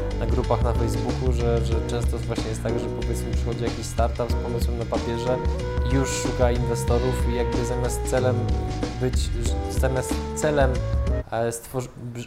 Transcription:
Already playing: G1 B4
0.10 A4, ride, low conga, shaker
0.29 kick, snare, ride, shaker
0.43 A1, ride, shaker
0.61 kick, shaker
0.75 G3 B3 C#4 A4, kick, snare, ride, high conga, shaker
0.94 snare, ride, high conga, shaker
1.07 C#2, snare, hi-hat pedal, ride, shaker
1.26 kick, shaker
1.39 C2, ride, low conga, shaker
1.57 ride, shaker
1.72 B1 F#3 B3 D#4 A#4, kick, ride, shaker
1.91 shaker
2.04 kick, ride, shaker
2.23 ride, shaker
2.36 A#1, snare, hi-hat pedal, ride, high conga, low conga, shaker
2.57 shaker
2.68 F#3 B3 D4 F#4, ride, low conga, shaker
2.76 D#4
2.88 shaker
3.01 B1, ride, shaker
3.21 shaker
3.33 kick, snare, ride, high conga, shaker
3.52 ride, high conga, shaker
3.66 E1, snare, hi-hat pedal, ride, shaker
3.85 shaker
3.98 kick, ride, low conga, shaker
4.15 ride, shaker
4.30 B1 F#3 B3 D#4 A#4, kick, ride, shaker
4.49 shaker
4.62 kick, ride, shaker
4.81 ride, shaker
4.94 D#2 A#4, snare, hi-hat pedal, ride, high conga, low conga, shaker
5.14 shaker
5.26 F#3 B3 D#4 E4, ride, low conga, shaker
5.34 F#4
5.45 kick, snare, shaker
5.54 C#5, shaker
5.59 A#1 B4, ride
5.77 kick, shaker
5.90 kick, snare, ride, high conga, shaker
6.10 snare, high conga, shaker
6.24 F#1, snare, hi-hat pedal, ride, shaker
6.42 kick, shaker
6.55 C2 A#4, ride, low conga, shaker
6.75 shaker
6.88 B1 F#3 B3 D#4 B4, kick, crash, shaker
7.06 shaker
7.19 A#4, kick, ride, shaker
7.38 shaker
7.52 A#1, snare, hi-hat pedal, ride, high conga, low conga, shaker
7.71 shaker
7.84 G#4, ride, low conga, shaker
8.03 snare, ride, shaker
8.16 G#1 G#3 B3 F#4 A#4, ride, shaker
8.37 shaker
8.49 kick, snare, ride, high conga, shaker
8.68 snare, high conga, shaker
8.81 B1, snare, hi-hat pedal, ride, shaker
9.00 shaker
9.13 F1, kick, ride, low conga, shaker
9.33 shaker
9.45 E2 G3 D4 E4 G4 B4, kick, ride, shaker
9.64 shaker
9.73 B4
9.77 A4, kick, ride, shaker
9.96 ride, shaker
10.09 D2, snare, hi-hat pedal, ride, high conga, low conga, shaker
10.29 shaker
10.42 B4, ride, low conga, shaker
10.60 kick, ride, shaker
10.74 A1 C#5, ride, shaker
10.93 kick, shaker
11.06 G3 B3 C#4 A4 D#5, kick, ride, high conga, shaker

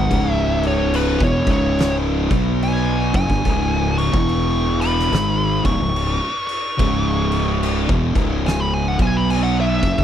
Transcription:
Already playing: F#5
0.09 C#1 C#2 G#2 C#3, kick, crash
0.33 E5
0.63 crash
0.67 C#5
0.94 B4, crash
1.20 E1 E2 B2 C#5, kick
1.47 C#1 C#2 G#2 C#3, kick, crash
1.52 C#5
1.79 snare, crash
2.30 B1 B2 F#3 B3, kick, crash
2.62 G#5, crash
3.13 F#1 F#2 C#3 G#5, kick, crash
3.29 G1 G2 D3, kick
3.45 C#1 C#2 G#2 C#3, kick, crash
3.98 C#6, crash
4.13 E1 E2 B2 E3, kick
4.29 crash
4.81 B5, crash
4.99 snare
5.12 G#1 G#2 D#3 G#3, snare, crash
5.64 C#1 C#2 G#2 C#6, kick, crash
5.79 C#1 C#2 G#2
5.96 crash
6.47 C#6, crash
6.78 C#1 C#2 G#2 C#3, kick, crash
7.32 crash
7.63 crash
7.89 E1 E2 B2, kick
8.14 C#1 C#2 G#2 C#3, kick, crash
8.46 G#5, snare, crash
8.60 B5
8.74 G#5
8.88 F#5
8.98 B1 B2 F#3 B3, kick, crash
9.02 G#5
9.17 B5
9.30 G#5, crash
9.44 F#5
9.61 E5
9.82 F#1 F#2 C#3, kick, crash
9.98 G1 G2 D3, kick

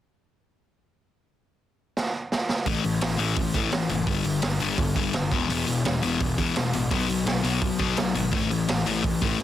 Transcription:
1.97 snare
2.32 snare
2.49 snare
2.66 A1 A2 E3 A3, kick, open hi-hat
2.84 A1 A2 E3, open hi-hat
3.01 A1 A2 E3, snare, open hi-hat
3.17 A1 A2 E3 A3, open hi-hat
3.36 A1 A2 E3, kick, open hi-hat
3.54 A1 A2 E3 A3, kick, open hi-hat
3.72 A1 A2 E3, snare, open hi-hat
3.89 F#1 A2 E3, open hi-hat
4.07 G1 G2 D3 G3, kick, open hi-hat
4.24 G1 G2 D3, open hi-hat
4.42 G1 G2 D3, snare, open hi-hat
4.60 G1 G2 D3 G3, open hi-hat
4.78 G1 G2 D3, kick, open hi-hat
4.96 G1 G2 D3 G3, kick, open hi-hat
5.13 F#1 G2 D3, snare, open hi-hat
5.32 E1 E2 B2 E3, kick, open hi-hat
5.49 E1 E2 B2 E3, open hi-hat
5.67 E1 E2 B2, open hi-hat
5.84 E1 E2 B2, snare, open hi-hat
6.02 E1 E2 B2 E3, open hi-hat
6.20 E1 E2 B2, kick, open hi-hat
6.38 E1 E2 B2 E3, kick, open hi-hat
6.56 E1 E2 B2, snare, open hi-hat
6.73 A1 E2 B2, open hi-hat
6.91 B1 B2 F#3 B3, kick, open hi-hat
7.08 B1 B2 F#3, open hi-hat
7.26 B1 B2 F#3, snare, open hi-hat
7.43 B1 B2 F#3 B3, open hi-hat
7.61 B1 B2 F#3, kick, open hi-hat
7.79 B1 B2 F#3 B3, kick, open hi-hat
7.97 B1 B2 F#3, snare, open hi-hat
8.15 G#1 B2 F#3, open hi-hat
8.32 A1 A2 E3 A3, kick, open hi-hat
8.50 A1 A2 E3, open hi-hat
8.68 A1 A2 E3, snare, open hi-hat
8.85 A1 A2 E3 A3, open hi-hat
9.03 A1 A2 E3, kick, open hi-hat
9.21 A1 A2 E3 A3, kick, open hi-hat
9.39 A1 A2 E3, open hi-hat

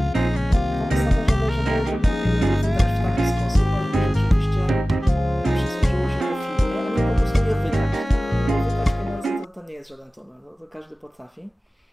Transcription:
Already playing: F3 C4 C#4 G#4
0.00 F4
0.14 A#1 C4 C#4 D#4 F4 G#4, closed hi-hat
0.36 C#3 G#3 C#4, closed hi-hat
0.50 C2 D#3 A#3 F4, kick, closed hi-hat
0.54 C4 G4
0.74 C3 G3
0.90 C#2 A#3 C4 D#4 G4, closed hi-hat
1.11 C3 G3, kick, closed hi-hat
1.28 C2 G4, kick, cross-stick, closed hi-hat
1.49 C3 G3 A#4
1.66 A#3 C4 D#4 G4, closed hi-hat
1.87 C3 G3 A#3 D#4 G4, closed hi-hat
2.02 F3 A#3 C#4 D#4, kick, closed hi-hat
2.08 G#4
2.25 A#1 A#2 F3
2.41 G1 A#3 C#4 F4 G#4, closed hi-hat
2.63 F4, closed hi-hat
2.79 G#1, kick, cross-stick, closed hi-hat
3.00 A#2 F3, muted clean electric guitar stroke
3.17 A#1 A#3 C#4 F4 G#4, closed hi-hat
3.39 A#2 F3, closed hi-hat
3.54 G#1 D#3 G#3 C4 G4, kick, closed hi-hat
3.60 F#4
3.66 G5
3.77 G#2 D#3
3.93 G1 G#3 C4 D#4 G4 G#4, closed hi-hat
4.14 G#1 G#2 D#3 A#4, closed hi-hat
4.31 G#1 G#4, kick, high tom
4.52 G#2 D#3
4.68 G#3 C4 D#4 G4, mid tom
4.90 G#2 D#3 C4 D#4 G4, floor tom
5.02 F3 G4
5.06 C#2 C4 C#4 F4 G4 C5, kick, closed hi-hat
5.17 G#4
5.45 C2 C4 D#4 F4 G#4, closed hi-hat
5.66 closed hi-hat
5.83 C2 C#4, kick, cross-stick, closed hi-hat
6.03 muted clean electric guitar stroke
6.20 C4 F4 G#4, closed hi-hat
6.43 closed hi-hat
6.56 D#3 G3 C4 G4 C5, kick, closed hi-hat
6.60 D#4 A#4
6.96 A#1 A#3 D#4 G4, closed hi-hat
7.18 kick, closed hi-hat
7.35 G1, kick, cross-stick, closed hi-hat
7.72 G#1 A#3 C#4 D#4 G4, cross-stick, closed hi-hat
7.93 A#3 D#4 G4, closed hi-hat
8.08 F3 G#3 C#4 F4 G#4, kick, closed hi-hat
8.14 A#4
8.32 A#1
8.47 G#1 C#4 F4 G#4, closed hi-hat
8.70 closed hi-hat
8.86 kick, cross-stick, closed hi-hat
9.07 muted clean electric guitar stroke
9.24 C#4 F4 G#4, closed hi-hat

